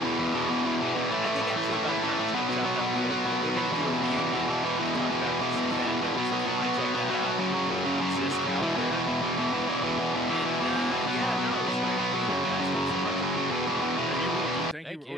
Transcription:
\new Staff \with { instrumentName = "Distorted electric guitar" } { \clef bass \time 4/4 \key b \mixolydian \tempo 4 = 196 <e, b, e>8 <e, b, e>8 <e, b, e>8 <e, b, e>8 <e, b, e>8 <e, b, e>8 <e, b, e>8 <a, e a>8 | <a, e a>8 <a, e a>8 <a, e a>8 <a, e a>8 <a, e a>8 <a, e a>8 <a, e a>8 <b, fis b>8 | <b, fis b>8 <b, fis b>8 <b, fis b>8 <b, fis b>8 <b, fis b>8 <b, fis b>8 <b, fis b>8 <b, fis b>8 | <e, b, e>8 <e, b, e>8 <e, b, e>8 <e, b, e>8 <e, b, e>8 <e, b, e>8 <e, b, e>8 <e, b, e>8 |
<e, b, e>8 <e, b, e>8 <e, b, e>8 <e, b, e>8 <e, b, e>8 <e, b, e>8 <e, b, e>8 <e, b, e>8 | <b, fis b>8 <b, fis b>8 <b, fis b>8 <b, fis b>8 <b, fis b>8 <b, fis b>8 <b, fis b>8 <b, fis b>8 | <fis, cis fis>8 <fis, cis fis>8 <fis, cis fis>8 <fis, cis fis>8 <fis, cis fis>8 <fis, cis fis>8 <fis, cis fis>8 <fis, cis fis>8 | <e, b, e>8 <e, b, e>8 <e, b, e>8 <e, b, e>8 <e, b, e>8 <e, b, e>8 <e, b, e>8 <e, b, e>8 |
<e, b, e>8 <e, b, e>8 <e, b, e>8 <e, b, e>8 <e, b, e>8 <e, b, e>8 <e, b, e>8 <e, b, e>8 | <b, fis b>8 <b, fis b>8 <b, fis b>8 <b, fis b>8 <b, fis b>8 <b, fis b>8 <b, fis b>8 <b, fis b>8 | <fis, cis fis>8 <fis, cis fis>8 <fis, cis fis>8 <fis, cis fis>8 <fis, cis fis>8 <fis, cis fis>8 <fis, cis fis>8 <fis, cis fis>8 | <e, b, e>8 <e, b, e>8 <e, b, e>8 <e, b, e>8 <e, b, e>8 <e, b, e>8 <e, b, e>8 <e, b, e>8 | }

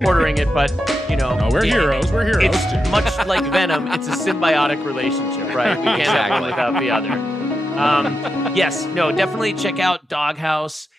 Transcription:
<<
  \new Staff \with { instrumentName = "Grand piano" } { \time 4/4 \key gis \minor \tempo 4 = 145 cis''4 b'8. cis''16 dis''8 e''8 dis''4 | cis''4 dis''8. e''16 fis''8 dis''8 cis''4 | cis'4 b8. cis'16 dis'8 e'8 dis'4 | cis'4 dis'8. e'16 fis'8 gis'4. |
cis'4 b8. cis'16 dis'8 e'8 dis'4 | cis'4 dis'8. e'16 fis'8 dis'8 cis'4 | }
  \new Staff \with { instrumentName = "String section" } { \time 4/4 \key gis \minor << { r1 | r1 | <dis b gis'>1~ | <dis b gis'>1 |
<cis fis' ais'>1~ | <cis fis' ais'>1 | } \\ { r1 | r1 | gis1~ | gis1~ |
gis1~ | gis1 | } >> }
  \new Staff \with { instrumentName = "808-style bass" } { \clef bass \time 4/4 \key gis \minor fis,,8. fis,,8. fis,16 r8. fis,,8 fis,16 fis,,8.~ | fis,,8. fis,8 ais,,16 fis,8. ais,16 fis,,8 r4 | r1 | r1 |
r1 | r1 | }
  \new DrumStaff \with { instrumentName = "Drums" } \drummode { \time 4/4 <hh bd>8. <hh bd>16 r8 hh8 <hc hh sn>8 bd16 hh16 r16 bd16 hh16 hh16 | hh8 ss16 <hh bd>16 r8 <hh bd>8 <hc hh sn>8 bd16 <hh sn>16 <bd sn>4 | r4 r4 r4 r4 | r4 r4 r4 r4 |
r4 r4 r4 r4 | r4 r4 r4 r4 | }
>>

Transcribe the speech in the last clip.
ordering it. But you know, No, we're it- heroes. We're heroes it's too. much like Venom. It's a symbiotic relationship, right? We can't have one Exactly. without the other. Um, yes, no, definitely check out Dog Haus.